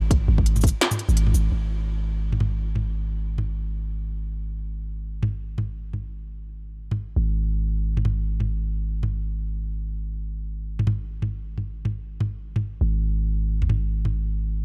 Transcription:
Already playing: G#1
0.11 kick, closed hi-hat
0.28 G#1, mid tom
0.38 kick
0.46 closed hi-hat
0.56 mid tom, shaker
0.61 kick, closed hi-hat, shaker
0.67 closed hi-hat, shaker
0.81 snare, closed hi-hat
0.91 mid tom, shaker
0.99 closed hi-hat
1.09 G#1, shaker
1.17 closed hi-hat
1.27 mid tom
1.34 G#1, closed hi-hat, shaker
1.52 G#1
2.32 mid tom
2.40 mid tom
2.75 mid tom
3.38 mid tom
5.23 mid tom
5.58 mid tom
5.93 mid tom
6.91 mid tom
7.16 G#1
7.97 mid tom
8.05 mid tom
8.40 mid tom
9.03 mid tom
10.79 mid tom
10.87 mid tom
11.22 mid tom
11.58 mid tom
11.85 mid tom
12.20 mid tom
12.56 mid tom
12.81 G#1
13.62 mid tom
13.70 mid tom
14.05 mid tom

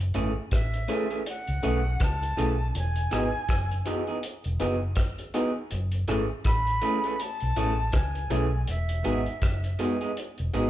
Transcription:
Already playing: F#1
0.14 G#1 E3 A3 C#4 E4 G#4, closed hi-hat
0.51 A1 E5, kick, cross-stick, closed hi-hat
0.74 closed hi-hat
0.88 E3 A3 C#4 E4 G#4, closed hi-hat
1.10 E3 A3 C#4 G#4, closed hi-hat
1.26 F#5, closed hi-hat
1.47 C#2, closed hi-hat
1.63 B1 E3 A3 C#4 E4 G#4, closed hi-hat
1.85 muted clean electric guitar stroke
2.00 C#2 A5, kick, cross-stick, closed hi-hat
2.21 E4 G#4, closed hi-hat
2.37 B1 E3 A3 C#4 E4 G#4, closed hi-hat
2.75 E1 G#5, closed hi-hat
2.96 closed hi-hat
3.11 G#1 E3 B3 D#4 F#4 G#4, cross-stick, closed hi-hat
3.49 F#1, kick, cross-stick, closed hi-hat
3.71 closed hi-hat
3.86 E3 B3 D#4 F#4 G#4, closed hi-hat
4.07 E3 B3 D#4 G#4, closed hi-hat
4.23 closed hi-hat
4.44 E1, closed hi-hat
4.60 F#1 E3 B3 D#4 F#4 G#4, closed hi-hat
4.96 kick, cross-stick, closed hi-hat
5.18 F#4 G#4, closed hi-hat
5.34 E3 B3 D#4 F#4 G#4, closed hi-hat
5.71 F#1, closed hi-hat
5.92 closed hi-hat
6.08 G#1 E3 A3 C#4 E4 G#4, cross-stick, closed hi-hat
6.44 A1 B5, kick, cross-stick, closed hi-hat
6.67 closed hi-hat
6.82 E3 A3 C#4 E4 G#4, closed hi-hat
7.04 E3 A3 C#4 G#4, closed hi-hat
7.16 B5, closed hi-hat
7.22 A5
7.40 B1, closed hi-hat
7.56 A1 E3 A3 C#4 E4 G#4, closed hi-hat
7.78 muted clean electric guitar stroke
7.92 C#2 G#5, kick, cross-stick, closed hi-hat
8.15 E4 G#4, closed hi-hat
8.30 B1 E3 A3 C#4 E4 G#4, closed hi-hat
8.67 E1 E5, closed hi-hat
8.89 closed hi-hat
9.04 G#1 G#3 B3 D#4 F#4 G#4, closed hi-hat
9.26 closed hi-hat
9.42 F#1, kick, cross-stick, closed hi-hat
9.64 closed hi-hat
9.79 G#3 B3 D#4 F#4 G#4, closed hi-hat
10.01 G#3 B3 D#4 G#4, closed hi-hat
10.17 closed hi-hat
10.38 E1, closed hi-hat
10.53 G#1 G#3 B3 D#4 F#4 G#4, closed hi-hat

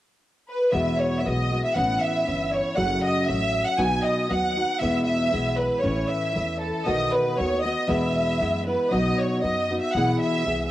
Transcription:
0.49 B4
0.71 E2 B2 E3 G#3 B3 F#4 E5
1.00 C#5
1.18 E5
1.24 B1 E3 G#3 B3 F#4 D#5
1.52 E3 G#3 B3 F#4
1.64 E5
1.75 A1 A2 E3 B3 C#4 E4 F#5
2.01 E5
2.27 G1 E3 B3 C#4 E4
2.53 C#5
2.76 F#1 F#2 C#3 F#3 A3 C#4 F#4 F#5
3.03 D#5
3.26 A1 F#3 A3 C#4 F#4 E5
3.65 F#5
3.78 B1 B2 F#3 B3 D#4 F#4 G#5
4.04 D#5
4.30 D#2 F#3 B3 D#4 F#4 F#5
4.57 B3 D#4 F#4
4.78 E2 B2 E3 G#3 B3 E4 E5
4.83 E2
5.05 E5
5.31 B1 E3 G#3 B3 E4
5.58 B4
5.80 A2 E3 A3 C#4 E4 C#5
5.85 A1
6.08 E5
6.34 E2 E3 A3 C#4 E4
6.61 A4
6.85 B1 B2 D#3 A3 B3 F#4 D#5
7.12 B4
7.37 D#2 D#3 A3 B3 F#4 C#5
7.62 B3 F#4 D#5
7.66 A3
7.88 E2 B2 E3 G#3 B3 E4 E5
8.40 F#2 E3 G#3 B3 E4
8.67 E3 G#3 B3 E4 B4
8.91 B1 B2 F#3 B3 D#4 F#4 D#5
9.20 C#5
9.42 F#2 F#3 B3 D#4 F#4 D#5
9.71 B3 D#4 F#4
9.80 E5
9.93 B1 B2 B3 F#5
9.97 E3 E4 G#4
10.20 E5
10.45 C2 E3 B3 E4 G#4

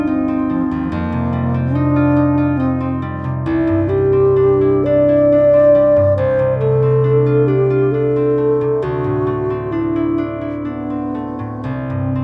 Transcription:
Already playing: G#1 D#2 F3 C4 F4
0.07 C4 D#4
0.28 C4
0.50 F3
0.71 D#2
0.90 F2 A#3
1.12 C3
1.33 G3
1.54 C4
1.74 D4 D#4
1.96 F4
2.16 D#4
2.38 F4
2.57 C4 D#4
2.80 C4
3.02 G3
3.24 C3
3.44 C2 E4
3.67 G2
3.88 G3 G4
4.13 C4
4.36 D4
4.61 E4
4.84 D4 D5
5.09 E4
5.32 D4
5.53 C4
5.75 G3
5.96 G2
6.16 C2 C5
6.39 C3
6.59 A3 A4
6.83 C4
7.04 D4
7.26 F4
7.47 D4 G4
7.70 F4
7.92 D4 A4
8.16 C4
8.38 A3
8.61 C3
8.82 D2 F#4
9.04 A2
9.27 A3
9.50 C4
9.71 D4 E4
9.96 E4
10.18 D4
10.41 E4
10.64 B3 D4
10.90 C4
11.15 A3
11.39 A2
11.63 C2 C4
11.90 G2
12.15 C4

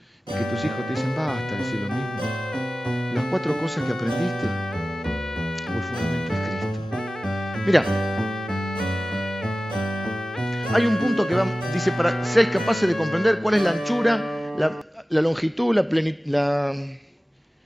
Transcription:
0.27 B3 D4 G4
0.32 G2 G4
0.63 A2
0.95 C3 A4
1.27 B2 B4
1.59 C3
1.89 B2 G4
2.18 C4 D4 F#4
2.22 A2 C5
2.53 C3 B4
2.85 B2
3.16 C3 A4
3.48 D3
3.78 C3 F#4
4.07 B3 D4 G4
4.11 B2
4.43 G2
4.73 E2 A4
5.04 D2 B4
5.36 E2
5.67 F#2 G4
5.94 B3 E4 G4
5.98 E2 B4
6.30 G2 A4
6.62 A2
6.91 B2 G4
6.98 A4
7.08 G4
7.16 A4
7.23 G2 G4
7.54 A2 E4
7.82 G2 B3 D4 G4
7.87 G2
8.18 A2
8.48 G2 A4
8.75 A3 D4 A4 B4
8.80 F#2
9.11 G2
9.41 A2 A4
9.70 G2 B3 D4 E4 G4
9.74 G2
10.05 A2
10.35 B2 B4
10.63 A3 C#4 E4 C#5
10.68 A2
11.00 C#3
11.30 B2 A4
11.61 B2 D4 G4
12.26 A4
12.56 A2 E4 A4 B4
12.92 C#5
13.55 D3 D4 A4 D5
13.65 E5
13.72 D5

